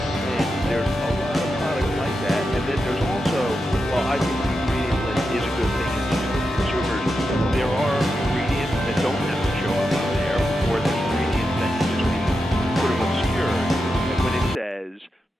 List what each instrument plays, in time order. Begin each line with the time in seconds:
Already playing: picked electric bass G1, distorted electric guitar G2 D3 G3
0.14 distorted electric guitar G2 D3 G3, clean electric guitar A#3 D4, open hi-hat
0.39 picked electric bass G1, distorted electric guitar G2 D3 G3, clean electric guitar A#3 D4, lead electric guitar G5, snare, open hi-hat
0.52 lead electric guitar F5
0.62 picked electric bass G1, distorted electric guitar G2 D3 G3, lead electric guitar D5, kick, open hi-hat
0.86 picked electric bass G1, distorted electric guitar G2 D3 G3, kick, open hi-hat
1.10 picked electric bass G1, distorted electric guitar G2 D3 G3, clean electric guitar A#3 D4, kick, open hi-hat
1.33 picked electric bass G1, distorted electric guitar G2 D3 G3, clean electric guitar A#3 D4, snare, open hi-hat
1.57 picked electric bass G1, distorted electric guitar G2 D3 G3, lead electric guitar C5, snare, open hi-hat
1.81 picked electric bass G1, distorted electric guitar G2 D3 G3, lead electric guitar A#4, kick, open hi-hat
2.05 picked electric bass G1, distorted electric guitar G2 D3 G3, clean electric guitar A#3 D4, lead electric guitar G4, open hi-hat
2.29 picked electric bass G1, distorted electric guitar G2 D3 G3, clean electric guitar A#3 D4, snare, open hi-hat
2.53 distorted electric guitar G2 D3 G3, kick, open hi-hat
2.77 picked electric bass G1, distorted electric guitar G2 D3 G3, kick, open hi-hat
3.01 distorted electric guitar G2 D3 G3, clean electric guitar A#3 D4, kick, open hi-hat
3.25 picked electric bass G1, distorted electric guitar G2 D3 G3, clean electric guitar A#3 D4, snare, open hi-hat
3.49 picked electric bass G1, distorted electric guitar G2 D3 G3, snare, open hi-hat
3.61 snare
3.73 picked electric bass C2, distorted electric guitar C3 G3 C4, kick, open hi-hat
3.96 distorted electric guitar C3 G3 C4, clean electric guitar D#4, lead electric guitar F5, open hi-hat
4.20 picked electric bass C2, distorted electric guitar C3 G3 C4, clean electric guitar D#4, snare, open hi-hat
4.42 picked electric bass C2, distorted electric guitar C3 G3 C4, kick, open hi-hat
4.68 picked electric bass C2, distorted electric guitar C3 G3 C4, kick, open hi-hat
4.92 picked electric bass C2, distorted electric guitar C3 G3 C4, clean electric guitar D#4, lead electric guitar C5, kick, open hi-hat
5.14 picked electric bass C2, distorted electric guitar C3 G3 C4, clean electric guitar D#4, lead electric guitar F5, snare, open hi-hat
5.38 picked electric bass C2, distorted electric guitar C3 G3 C4, lead electric guitar A#4, snare, open hi-hat
5.63 picked electric bass C2, distorted electric guitar C3 G3 C4, lead electric guitar C5, kick, open hi-hat
5.86 picked electric bass C2, distorted electric guitar C3 G3 C4, clean electric guitar D#4, lead electric guitar D#5, open hi-hat
6.10 picked electric bass C2, distorted electric guitar C3 G3 C4, clean electric guitar D#4, snare, open hi-hat
6.34 distorted electric guitar C3 G3 C4, kick, open hi-hat
6.58 picked electric bass C2, distorted electric guitar C3 G3 C4, kick, snare
6.82 distorted electric guitar C3 G3 C4, clean electric guitar D#4, snare
7.06 picked electric bass C2, distorted electric guitar C3 G3 C4, clean electric guitar D#4, snare
7.18 snare
7.29 picked electric bass A1, distorted electric guitar C3 G3 C4, floor tom
7.41 floor tom
7.53 picked electric bass G1, distorted electric guitar G2 D3 G3, kick, open hi-hat
7.77 distorted electric guitar G2 D3 G3, clean electric guitar A#3 D4, lead electric guitar F5, open hi-hat
8.01 picked electric bass G1, distorted electric guitar G2 D3 G3, clean electric guitar A#3 D4, snare, open hi-hat
8.24 picked electric bass G1, distorted electric guitar G2 D3 G3, kick, open hi-hat
8.48 picked electric bass G1, distorted electric guitar G2 D3 G3, kick, open hi-hat
8.72 picked electric bass G1, distorted electric guitar G2 D3 G3, clean electric guitar A#3 D4, lead electric guitar C5, kick, open hi-hat
8.97 picked electric bass G1, distorted electric guitar G2 D3 G3, clean electric guitar A#3 D4, lead electric guitar F5, snare, open hi-hat
9.20 picked electric bass G1, distorted electric guitar G2 D3 G3, lead electric guitar A#4, open hi-hat
9.43 picked electric bass G1, distorted electric guitar G2 D3 G3, kick, open hi-hat
9.48 lead electric guitar C5
9.67 picked electric bass G1, distorted electric guitar G2 D3 G3, clean electric guitar A#3 D4, open hi-hat
9.71 lead electric guitar D5
9.90 picked electric bass G1, distorted electric guitar G2 D3 G3, clean electric guitar A#3 D4, snare, open hi-hat
10.14 distorted electric guitar G2 D3 G3, kick, open hi-hat
10.38 picked electric bass G1, distorted electric guitar G2 D3 G3, kick, open hi-hat
10.61 distorted electric guitar G2 D3 G3, clean electric guitar A#3 D4, kick, open hi-hat
10.85 picked electric bass G1, distorted electric guitar G2 D3 G3, clean electric guitar A#3 D4, lead electric guitar D5 A#5, snare, open hi-hat
11.09 picked electric bass D#2, distorted electric guitar G2 D3 G3, lead electric guitar A#4 G5, snare, open hi-hat
11.32 picked electric bass F1, distorted electric guitar F2 C3 F3, lead electric guitar A5, kick, open hi-hat
11.56 distorted electric guitar F2 C3 F3, clean electric guitar A3 C4, open hi-hat
11.79 picked electric bass F1, distorted electric guitar F2 C3 F3, clean electric guitar A3 C4, snare, open hi-hat
12.04 picked electric bass F1, distorted electric guitar F2 C3 F3, kick, open hi-hat
12.27 picked electric bass F1, distorted electric guitar F2 C3 F3, kick, open hi-hat
12.51 picked electric bass F1, distorted electric guitar F2 C3 F3, clean electric guitar A3 C4, kick, open hi-hat
12.76 picked electric bass F1, distorted electric guitar F2 C3 F3, clean electric guitar A3 C4, lead electric guitar A5 C6, snare, open hi-hat
12.99 picked electric bass F1, distorted electric guitar F2 C3 F3, lead electric guitar D5 G5, snare, open hi-hat
13.13 snare
13.24 picked electric bass F1, distorted electric guitar F2 C3 F3, lead electric guitar F5, kick, open hi-hat
13.47 picked electric bass F1, distorted electric guitar F2 C3 F3, clean electric guitar A3 C4, open hi-hat
13.70 picked electric bass F1, distorted electric guitar F2 C3 F3, clean electric guitar A3 C4, snare, open hi-hat
13.95 distorted electric guitar F2 C3 F3, lead electric guitar C6, kick, open hi-hat
14.18 picked electric bass F1, distorted electric guitar F2 C3 F3, lead electric guitar D6, kick, open hi-hat
14.41 distorted electric guitar F2 C3 F3, clean electric guitar A3 C4, lead electric guitar A5, kick, open hi-hat